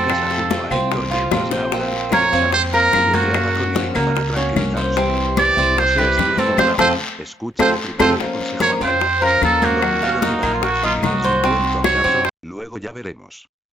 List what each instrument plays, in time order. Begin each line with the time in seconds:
Already playing: upright bass F2, cuban tres C4, steel-string acoustic guitar F#4, muted trumpet A4
0.09 steel-string acoustic guitar C3 F3 A3 C4 F4, high bongo, high conga, long guiro, claves
0.31 cuban tres A4, high bongo, high conga
0.50 steel-string acoustic guitar C3 F3 A3 C4 F4, high bongo, high conga, short guiro
0.70 upright bass C2, steel-string acoustic guitar A3 C4 F4, cuban tres C4, short guiro, claves
0.91 muted steel-string acoustic guitar stroke, high bongo, high conga, long guiro
1.10 steel-string acoustic guitar A3 C4 F4, cuban tres F4, high bongo, high conga
1.31 upright bass A#1, steel-string acoustic guitar C3 F3 A3 C4 F4, high bongo, high conga, short guiro, claves
1.51 cuban tres C5, low bongo, high conga, short guiro
1.72 steel-string acoustic guitar F3 A#3 C4 F4, cuban tres C4, high bongo, high conga, long guiro
1.92 high bongo, high conga
2.12 steel-string acoustic guitar F3 A#3 C4 F4, cuban tres A#4, muted trumpet C#5, high bongo, high conga, short guiro, claves
2.32 upright bass F2, steel-string acoustic guitar A#3 C4 F4, cuban tres C4, high conga, short guiro
2.52 muted trumpet C5, muted steel-string acoustic guitar stroke, high bongo, high conga, long guiro
2.73 steel-string acoustic guitar A#3 C4 F4, muted trumpet A#4, cuban tres A#4, high bongo, high conga
2.93 upright bass F#2, steel-string acoustic guitar F3 A#3 C4 F4, high bongo, low bongo, high conga, short guiro, claves
3.13 cuban tres A#3, muted trumpet F#4, high bongo, high conga, short guiro
3.33 steel-string acoustic guitar C#3 A#3 C#4 F#4, high bongo, high conga, long guiro, claves
3.55 high bongo, high conga
3.73 steel-string acoustic guitar C#3 F3 A#3 C#4 F#4, high bongo, high conga, short guiro
3.94 upright bass C#2, cuban tres A#3, steel-string acoustic guitar A#3 C#4 F#4, short guiro, claves
4.15 muted steel-string acoustic guitar stroke, high bongo, high conga, long guiro
4.36 steel-string acoustic guitar A#3 C#4 F#4, cuban tres C#4, high bongo, high conga
4.56 upright bass C2, steel-string acoustic guitar A#3 C#4 F#4, high bongo, low bongo, high conga, short guiro, claves
4.77 cuban tres C5, high bongo, high conga, short guiro
4.96 steel-string acoustic guitar C3 E3 G3 C4 E4, cuban tres C4, high bongo, high conga, long guiro
5.17 high bongo, high conga
5.36 steel-string acoustic guitar C3 E3 G3 C4 E4, cuban tres G4, muted trumpet D5, high bongo, high conga, short guiro, claves
5.57 upright bass C2, steel-string acoustic guitar G3 C4 E4, cuban tres C4, high conga, short guiro
5.77 muted trumpet C5, muted steel-string acoustic guitar stroke, high bongo, high conga, long guiro
5.97 steel-string acoustic guitar G3 C4 E4, cuban tres G4, muted trumpet B4, high bongo, high conga
6.17 upright bass F2, steel-string acoustic guitar C3 E3 G3 C4 E4, high bongo, low bongo, high conga, short guiro, claves
6.38 cuban tres C4, muted trumpet A4, high bongo, high conga, short guiro
6.57 upright bass F2, steel-string acoustic guitar F3 A3 C4, cuban tres C4 F4 A4, muted trumpet C5, high bongo, high conga, long guiro, claves
6.78 upright bass F2, steel-string acoustic guitar F3 A3 C4, cuban tres C4 F4 A4, muted trumpet C5, high bongo, high conga, long guiro, claves
7.59 upright bass F2, steel-string acoustic guitar F3 A3 C4, cuban tres C4 F4 A4, muted trumpet C5, high bongo, high conga, long guiro, claves
7.99 upright bass F2, steel-string acoustic guitar F3 A3 C4, cuban tres C4 F4 A4, muted trumpet C5, high bongo, high conga, long guiro, claves
8.20 steel-string acoustic guitar F3 A#3 C#4 F4 C5, high bongo, high conga, long guiro
8.41 high bongo, high conga
8.60 steel-string acoustic guitar F3 A#3 C#4 F4 C5, cuban tres A#4, muted trumpet C#5, high bongo, high conga, short guiro, claves
8.80 upright bass F2, cuban tres C4, steel-string acoustic guitar C#4 F4 C5, muted trumpet C5, high conga, short guiro
9.00 muted steel-string acoustic guitar stroke, high bongo, high conga, long guiro
9.21 steel-string acoustic guitar C#4 F4 C5, cuban tres A#4, muted trumpet A#4, high bongo, high conga
9.41 upright bass D#2, steel-string acoustic guitar F3 A#3 C#4 F4 C5, muted trumpet A4, high bongo, low bongo, high conga, short guiro, claves
9.62 cuban tres A#3, muted trumpet F#4, high bongo, high conga, short guiro
9.81 steel-string acoustic guitar D#3 F#3 A#3, high bongo, high conga, long guiro, claves
10.02 trumpet C#4, cuban tres F5, high bongo, high conga
10.21 steel-string acoustic guitar D#3 F#3 A#3 F4, trumpet D#4, high bongo, high conga, short guiro
10.41 upright bass A#1, steel-string acoustic guitar F#3 A#3 F4, cuban tres A#3, short guiro, claves
10.54 trumpet F4
10.62 trumpet F#4, muted steel-string acoustic guitar stroke, high bongo, high conga, long guiro
10.82 steel-string acoustic guitar F#3 A#3 F4, cuban tres D#4, trumpet F4, high bongo, high conga
11.02 upright bass C2, steel-string acoustic guitar D#3 F#3 A#3, trumpet F#4, high bongo, low bongo, high conga, short guiro, claves
11.24 cuban tres C5, high bongo, high conga, short guiro
11.43 steel-string acoustic guitar C4 D#4 F#4, cuban tres C4, high bongo, high conga, long guiro
11.64 high bongo, high conga
11.84 steel-string acoustic guitar C4 D#4 F#4, cuban tres F#4, muted trumpet C#5, high bongo, high conga, short guiro, claves
12.04 upright bass F#2, cuban tres C4, steel-string acoustic guitar D#4 F#4, high conga, short guiro
12.25 muted trumpet C5, muted steel-string acoustic guitar stroke, high bongo, high conga, long guiro